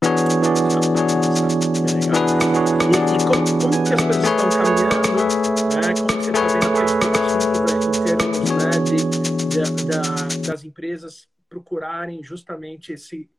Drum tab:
SH |xxxxxxxxxxxxxxxx|xxxxxxxxxxxxxxxx|xxxxxxxxxxxxxxxx|xxxxxxxxxxxxxxxx|
SD |----------------|--r--rr--r----r-|-----rr-------r-|--r--rr-------r-|

SH |xxxxxxxxxxxxxxxx|
SD |----------------|